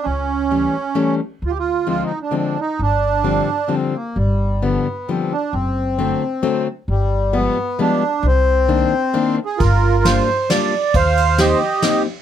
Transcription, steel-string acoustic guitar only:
X:1
M:3/4
L:1/8
Q:1/4=132
K:Cm
V:1 name="Steel-string acoustic guitar" clef=bass
z2 [=E,G,=A,^C] z [E,G,A,C] z | z2 [D,F,A,C] z [D,F,A,C] z | z2 [D,F,G,C] z [D,F,G,C] z | z2 [D,F,G,=B,] z [D,F,G,B,] z |
z2 [D,^F,=A,C] z [D,F,A,C] z | z2 [F,G,A,=B,] z [F,G,A,B,] z | z2 [E,B,CD] z [E,B,CD] z | [K:Gm] z2 [G,B,DF] z [G,B,DF] z |
z2 [B,CEG] z [B,CEG] z |]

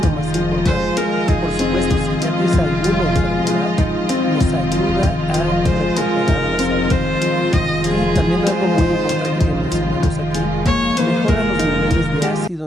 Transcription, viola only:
X:1
M:4/4
L:1/8
Q:1/4=96
K:Fm
V:1 name="Viola"
z2 c B A3 F- | F4- F z3 | z2 c B3 c2 | e A2 c4 z |
z2 d c B3 G |]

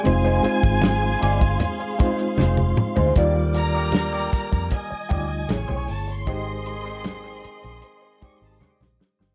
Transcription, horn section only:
X:1
M:4/4
L:1/8
Q:1/4=77
K:Eb
V:1 name="Horn section"
z8 | [D,G,B,]4- [D,G,B,] z [=E,^C^G] z | [E,CA]6- [E,CA] z |]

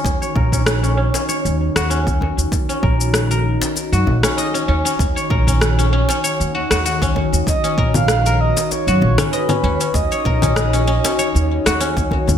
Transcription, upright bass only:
X:1
M:4/4
L:1/16
Q:"Swing 16ths" 1/4=97
K:Ebm
V:1 name="Upright bass" clef=bass
E,, z B,,,4- B,,, z2 E,, z E,,4 E,, | E,, z B,,,4- B,,, z2 G,, B,,, z3 E,, z | E,, z B,,,4- B,,, z2 E,, z E,,4 E,, | E,, z B,,,4- B,,, z2 G,, B,,, z3 E,, z |
E,, z B,,,4- B,,, z2 E,, z E,,4 E,, |]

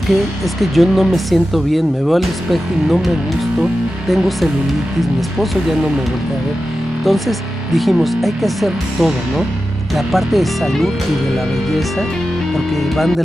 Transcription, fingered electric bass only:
X:1
M:4/4
L:1/16
Q:1/4=55
K:Cm
V:1 name="Fingered electric bass" clef=bass
C,,,4 C,,,2 z2 F,,,3 G,,, B,,,2 C,,,2 | F,,, C,,, B,,, ^F,,, C,,,2 E,,,2 z8 | C,,,2 C,,,2 E,,,4 G,,,3 F,,,4 C,,, |]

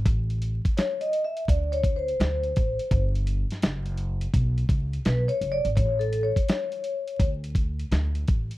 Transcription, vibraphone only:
X:1
M:4/4
L:1/8
Q:"Swing 16ths" 1/4=84
K:A
V:1 name="Vibraphone"
z2 (3c ^d e (3=d c =c- c2 | z6 (3B c d | (3c A c- c2 z4 |]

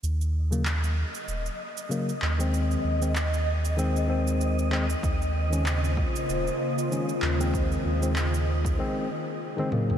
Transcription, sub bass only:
X:1
M:4/4
L:1/8
Q:"Swing 16ths" 1/4=96
K:Abmix
V:1 name="Sub bass" clef=bass
E,,3 z E,,, z2 E,,- | E,, E,,6- E,, | E,,3 z E,,, z2 E,,- | E,, E,,3 z4 |]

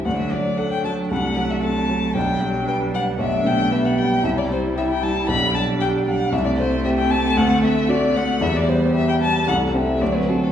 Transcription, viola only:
X:1
M:4/4
L:1/8
Q:1/4=114
K:G
V:1 name="Viola"
D2 D4 C2 | D4 D2 B,2 | E4 D4 | C8 |
B,4 A,2 C2 |]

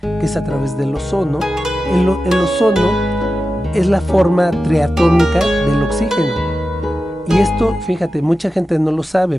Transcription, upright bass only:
X:1
M:2/4
L:1/8
Q:1/4=66
K:G#m
V:1 name="Upright bass" clef=bass
G,,,2 ^B,,,2 | C,,2 G,,,2 | D,,2 D,,2 | G,,,2 D,,2 |
G,,, z3 |]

